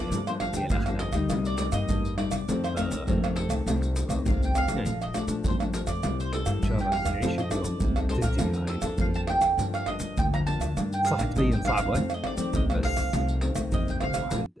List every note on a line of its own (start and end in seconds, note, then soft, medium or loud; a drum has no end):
0.00 0.21 F3 medium
0.00 0.21 A#3 medium
0.00 0.21 D4 medium
0.00 0.27 D5 loud
0.10 0.48 G2 medium
0.10 0.68 G2 medium
0.10 pandeiro medium
0.10 shaker medium
0.10 surdo medium
0.27 0.37 F3 medium
0.27 0.37 A#3 medium
0.27 0.37 D4 medium
0.27 0.32 C5 medium
0.27 pandeiro soft
0.27 tamborim medium
0.27 shaker soft
0.40 0.68 F3 medium
0.40 0.69 A#3 medium
0.40 0.69 D4 medium
0.40 0.55 F5 loud
0.40 pandeiro medium
0.40 tamborim medium
0.40 surdo soft
0.53 0.67 D2 medium
0.53 0.62 G5 medium
0.53 pandeiro medium
0.53 shaker medium
0.70 1.08 G2 loud
0.70 1.27 D3 medium
0.70 1.02 F5 medium
0.70 pandeiro medium
0.70 shaker medium
0.70 surdo loud
0.86 1.11 F3 medium
0.86 1.11 A#3 medium
0.86 1.12 D4 medium
0.86 pandeiro soft
0.86 tamborim medium
0.86 shaker soft
0.99 1.46 D#5 loud
0.99 pandeiro medium
1.12 1.26 D2 loud
1.12 1.54 G3 medium
1.12 1.54 A#3 medium
1.12 1.55 D#4 medium
1.12 pandeiro medium
1.12 tamborim medium
1.12 shaker medium
1.12 surdo soft
1.30 1.68 C2 loud
1.30 1.87 C3 soft
1.30 pandeiro medium
1.30 tamborim medium
1.30 shaker medium
1.30 surdo medium
1.45 1.59 D5 medium
1.45 pandeiro soft
1.45 shaker soft
1.58 1.69 G3 medium
1.58 1.70 A#3 medium
1.58 1.70 D#4 medium
1.58 1.66 D5 medium
1.58 pandeiro medium
1.58 shaker medium
1.72 1.86 G2 medium
1.72 2.13 G3 medium
1.72 2.13 A#3 medium
1.72 2.14 D#4 medium
1.72 2.15 D#5 medium
1.72 pandeiro medium
1.72 tamborim medium
1.72 shaker medium
1.72 surdo soft
1.89 2.27 G2 loud
1.89 2.46 G2 medium
1.89 pandeiro medium
1.89 shaker medium
1.89 surdo medium
2.05 pandeiro soft
2.05 shaker soft
2.17 2.37 G3 soft
2.17 2.37 A#3 soft
2.17 2.38 D#4 medium
2.17 2.63 D5 medium
2.17 pandeiro medium
2.17 tamborim medium
2.31 2.45 C3 medium
2.31 pandeiro medium
2.31 tamborim loud
2.31 shaker loud
2.31 surdo soft
2.48 2.86 F2 loud
2.48 3.05 F2 medium
2.48 2.73 D#3 medium
2.48 2.74 A3 medium
2.48 2.74 C4 medium
2.48 pandeiro medium
2.48 shaker medium
2.48 surdo medium
2.64 2.76 C5 medium
2.64 pandeiro soft
2.64 tamborim medium
2.64 shaker soft
2.77 2.95 D#3 medium
2.77 2.95 A3 medium
2.77 2.96 C4 medium
2.77 3.38 A#4 medium
2.77 pandeiro medium
2.77 tamborim medium
2.77 shaker medium
2.77 surdo soft
2.90 3.04 C2 medium
2.90 pandeiro medium
2.90 shaker medium
3.07 3.45 F2 medium
3.07 3.64 C3 medium
3.07 3.18 D#3 medium
3.07 3.18 A3 medium
3.07 3.18 C4 medium
3.07 pandeiro medium
3.07 shaker medium
3.07 surdo loud
3.23 3.48 D#3 soft
3.23 3.48 A3 medium
3.23 3.48 C4 medium
3.23 pandeiro soft
3.23 tamborim loud
3.23 shaker soft
3.36 4.51 A4 medium
3.36 pandeiro medium
3.49 3.63 C2 loud
3.49 3.61 D#3 medium
3.49 3.61 A3 medium
3.49 3.62 C4 medium
3.49 pandeiro medium
3.49 tamborim medium
3.49 shaker medium
3.49 surdo soft
3.66 4.04 C2 loud
3.66 4.23 F2 medium
3.66 4.07 D#3 medium
3.66 4.07 A3 medium
3.66 4.07 C4 soft
3.66 pandeiro medium
3.66 tamborim medium
3.66 shaker medium
3.66 surdo medium
3.83 pandeiro soft
3.83 shaker soft
3.96 pandeiro medium
3.96 shaker medium
4.09 4.22 C2 loud
4.09 4.50 D#3 medium
4.09 4.50 A3 medium
4.09 4.50 C4 medium
4.09 pandeiro medium
4.09 tamborim medium
4.09 shaker medium
4.09 surdo soft
4.25 4.64 C2 loud
4.25 4.82 C3 medium
4.25 4.41 F5 medium
4.25 pandeiro medium
4.25 shaker medium
4.25 surdo loud
4.43 4.57 G5 medium
4.43 pandeiro soft
4.43 shaker soft
4.54 4.64 D#3 soft
4.54 4.64 A3 soft
4.54 4.64 C4 soft
4.54 4.98 F5 loud
4.54 pandeiro medium
4.54 tamborim medium
4.54 shaker medium
4.68 4.82 F2 medium
4.68 5.09 F3 medium
4.68 5.09 A3 medium
4.68 5.09 D4 medium
4.68 pandeiro medium
4.68 tamborim medium
4.68 shaker medium
4.68 surdo soft
4.85 5.10 A#1 medium
4.85 5.42 A#2 medium
4.85 pandeiro medium
4.85 shaker medium
4.85 surdo medium
5.02 5.17 D#5 medium
5.02 pandeiro soft
5.02 tamborim medium
5.02 shaker soft
5.14 5.23 F3 medium
5.14 5.23 A3 medium
5.14 5.24 D4 medium
5.14 5.25 D5 medium
5.14 pandeiro medium
5.14 tamborim medium
5.14 shaker medium
5.14 surdo soft
5.27 5.41 A#2 medium
5.27 5.53 F3 medium
5.27 5.54 A3 medium
5.27 5.54 D4 medium
5.27 pandeiro medium
5.27 shaker medium
5.44 5.82 F2 medium
5.44 6.01 F2 medium
5.44 5.55 C5 medium
5.44 pandeiro medium
5.44 shaker medium
5.44 surdo loud
5.60 5.70 F3 medium
5.60 5.70 A3 medium
5.60 5.70 D4 medium
5.60 pandeiro soft
5.60 tamborim medium
5.60 shaker soft
5.73 5.91 F3 medium
5.73 5.91 A3 medium
5.73 5.91 D4 medium
5.73 5.80 A#4 medium
5.73 pandeiro medium
5.73 shaker medium
5.87 6.00 F2 medium
5.87 6.16 D5 loud
5.87 pandeiro medium
5.87 tamborim medium
5.87 shaker medium
5.87 surdo soft
6.03 6.42 C2 loud
6.03 6.60 C3 soft
6.03 6.43 G3 soft
6.03 6.43 A#3 soft
6.03 6.43 E4 medium
6.03 pandeiro medium
6.03 tamborim medium
6.03 shaker medium
6.03 surdo medium
6.20 6.33 C5 medium
6.20 pandeiro soft
6.20 shaker soft
6.33 6.64 A4 medium
6.33 pandeiro medium
6.46 6.60 G2 medium
6.46 6.87 G3 medium
6.46 6.87 A#3 soft
6.46 6.87 E4 medium
6.46 pandeiro medium
6.46 tamborim medium
6.46 shaker medium
6.46 surdo soft
6.63 7.19 G2 medium
6.63 7.01 G2 loud
6.63 6.77 E5 medium
6.63 pandeiro medium
6.63 shaker medium
6.63 surdo medium
6.79 6.86 G5 medium
6.79 pandeiro soft
6.79 shaker soft
6.92 7.11 G3 soft
6.92 7.11 A#3 soft
6.92 7.12 E4 medium
6.92 7.38 F5 medium
6.92 pandeiro medium
6.92 tamborim medium
7.05 7.18 E2 medium
7.05 pandeiro medium
7.05 tamborim medium
7.05 shaker medium
7.05 surdo soft
7.22 7.47 F2 medium
7.22 7.78 F3 medium
7.22 7.40 C4 medium
7.22 7.40 D#4 soft
7.22 7.40 A4 medium
7.22 pandeiro medium
7.22 shaker medium
7.22 surdo medium
7.38 7.51 D#5 loud
7.38 pandeiro soft
7.38 tamborim medium
7.38 shaker soft
7.51 7.91 C4 medium
7.51 7.91 D#4 medium
7.51 7.91 A4 medium
7.51 8.10 D5 medium
7.51 pandeiro medium
7.51 tamborim medium
7.51 shaker medium
7.51 surdo soft
7.64 7.78 F3 medium
7.64 pandeiro medium
7.64 shaker medium
7.80 8.19 C2 loud
7.80 8.38 C3 medium
7.80 pandeiro medium
7.80 shaker medium
7.80 surdo loud
7.96 8.07 C4 soft
7.96 8.07 D#4 medium
7.96 8.07 A4 medium
7.96 pandeiro soft
7.96 tamborim medium
7.96 shaker soft
8.09 8.28 C4 medium
8.09 8.28 D#4 medium
8.09 8.28 A4 medium
8.09 8.16 C5 medium
8.09 pandeiro medium
8.09 surdo soft
8.22 8.37 C2 medium
8.22 8.69 A#4 loud
8.22 pandeiro medium
8.22 tamborim medium
8.22 shaker medium
8.22 surdo soft
8.39 8.78 F2 loud
8.39 8.96 F3 soft
8.39 8.68 A#3 soft
8.39 8.68 D4 soft
8.39 8.68 A4 medium
8.39 pandeiro medium
8.39 tamborim medium
8.39 shaker medium
8.39 surdo medium
8.53 pandeiro soft
8.53 shaker soft
8.67 8.97 A4 medium
8.67 pandeiro medium
8.82 8.96 F2 medium
8.82 9.23 A#3 medium
8.82 9.23 D4 medium
8.82 9.24 A4 medium
8.82 pandeiro medium
8.82 tamborim medium
8.82 shaker medium
8.82 surdo soft
8.98 9.36 F2 medium
8.98 9.56 F3 medium
8.98 9.06 F5 medium
8.98 pandeiro medium
8.98 shaker medium
8.98 surdo loud
9.14 9.21 A5 loud
9.14 pandeiro soft
9.14 shaker soft
9.27 9.56 A#3 soft
9.27 9.56 D4 medium
9.27 9.56 A4 medium
9.27 9.75 G5 loud
9.27 pandeiro medium
9.27 tamborim medium
9.41 9.55 F2 medium
9.41 pandeiro medium
9.41 tamborim medium
9.41 shaker medium
9.41 surdo soft
9.57 9.83 G2 medium
9.57 10.15 G2 medium
9.57 9.83 F3 medium
9.57 9.84 A#3 medium
9.57 9.84 D4 medium
9.57 pandeiro medium
9.57 shaker medium
9.57 surdo medium
9.74 9.89 F5 loud
9.74 pandeiro soft
9.74 tamborim medium
9.74 shaker soft
9.86 10.16 F3 soft
9.86 10.16 A#3 medium
9.86 10.16 D4 medium
9.86 10.18 D#5 loud
9.86 pandeiro medium
9.86 tamborim medium
9.86 surdo soft
10.00 10.14 G3 medium
10.00 pandeiro medium
10.00 shaker medium
10.18 10.55 D2 loud
10.18 10.74 D3 medium
10.18 10.24 G5 loud
10.18 pandeiro medium
10.18 shaker medium
10.18 surdo loud
10.33 10.43 F3 medium
10.33 10.43 A#3 soft
10.33 10.43 D4 medium
10.33 10.39 A#5 loud
10.33 pandeiro soft
10.33 tamborim medium
10.33 shaker soft
10.47 10.72 F3 medium
10.47 10.72 A#3 medium
10.47 10.72 D4 medium
10.47 10.93 A5 loud
10.47 pandeiro medium
10.59 10.73 D2 medium
10.59 pandeiro medium
10.59 tamborim medium
10.59 shaker medium
10.59 surdo soft
10.77 11.15 G2 loud
10.77 11.34 G2 soft
10.77 11.05 D#3 soft
10.77 11.05 A#3 soft
10.77 11.05 D4 medium
10.77 pandeiro medium
10.77 tamborim medium
10.77 shaker medium
10.77 surdo medium
10.92 10.99 G5 medium
10.92 pandeiro soft
10.92 shaker soft
11.05 11.37 F5 loud
11.05 pandeiro medium
11.05 shaker medium
11.19 11.32 A#1 medium
11.19 11.60 D#3 medium
11.19 11.60 A#3 medium
11.19 11.60 D4 medium
11.19 pandeiro medium
11.19 tamborim medium
11.19 shaker medium
11.19 surdo soft
11.36 11.74 A#1 medium
11.36 11.92 G2 medium
11.36 11.51 D#5 medium
11.36 pandeiro medium
11.36 shaker medium
11.36 surdo loud
11.52 11.67 G5 medium
11.52 pandeiro soft
11.52 shaker soft
11.65 11.92 D#3 medium
11.65 11.93 A#3 soft
11.65 11.93 D4 medium
11.65 12.12 F5 loud
11.65 pandeiro medium
11.65 tamborim medium
11.78 11.92 C2 medium
11.78 pandeiro medium
11.78 tamborim loud
11.78 shaker medium
11.78 surdo soft
11.95 12.20 F2 medium
11.95 12.51 F2 medium
11.95 12.13 D#3 soft
11.95 12.13 A3 medium
11.95 12.13 C4 medium
11.95 pandeiro medium
11.95 shaker medium
11.95 surdo medium
12.10 pandeiro soft
12.10 tamborim medium
12.10 shaker soft
12.14 12.26 D#5 medium
12.23 12.33 D#3 medium
12.23 12.33 A3 soft
12.23 12.33 C4 medium
12.23 12.53 D5 loud
12.23 pandeiro medium
12.23 tamborim medium
12.23 surdo soft
12.37 12.63 D#3 medium
12.37 12.51 F3 medium
12.37 12.63 A3 medium
12.37 12.64 C4 medium
12.37 pandeiro medium
12.37 shaker medium
12.53 12.92 C2 medium
12.53 13.11 C3 medium
12.53 12.64 D#5 medium
12.53 pandeiro medium
12.53 shaker medium
12.53 surdo loud
12.70 13.09 D#3 medium
12.70 13.09 A3 medium
12.70 13.10 C4 medium
12.70 pandeiro soft
12.70 tamborim medium
12.70 shaker soft
12.83 13.76 F5 loud
12.83 pandeiro medium
12.83 surdo soft
12.96 13.10 C2 medium
12.96 pandeiro medium
12.96 tamborim medium
12.96 shaker medium
12.96 surdo soft
13.13 13.51 C2 loud
13.13 13.70 F2 soft
13.13 13.38 D#3 soft
13.13 13.39 A3 medium
13.13 13.39 C4 medium
13.13 pandeiro medium
13.13 tamborim medium
13.13 shaker medium
13.13 surdo medium
13.28 pandeiro soft
13.28 shaker soft
13.41 13.51 D#3 medium
13.41 13.51 A3 medium
13.41 13.52 C4 medium
13.41 pandeiro medium
13.55 13.69 C2 medium
13.55 13.96 D#3 medium
13.55 13.97 A3 medium
13.55 13.97 C4 medium
13.55 pandeiro medium
13.55 tamborim medium
13.55 shaker medium
13.55 surdo soft
13.72 13.86 F2 medium
13.72 14.29 C3 medium
13.72 13.88 D#5 medium
13.72 pandeiro medium
13.72 shaker medium
13.72 surdo loud
13.88 14.01 D#2 medium
13.88 13.95 G5 medium
13.88 pandeiro soft
13.88 shaker soft
14.01 14.13 D2 medium
14.01 14.21 D#3 soft
14.01 14.21 A3 soft
14.01 14.21 C4 medium
14.01 14.46 F5 medium
14.01 pandeiro medium
14.01 tamborim medium
14.14 14.29 C2 medium
14.14 pandeiro medium
14.14 tamborim medium
14.14 shaker medium
14.14 surdo soft
14.31 14.46 A#1 medium
14.31 14.46 A#2 soft
14.31 14.42 F3 medium
14.31 14.42 A3 soft
14.31 14.42 D4 soft
14.31 pandeiro medium
14.31 shaker medium
14.31 surdo medium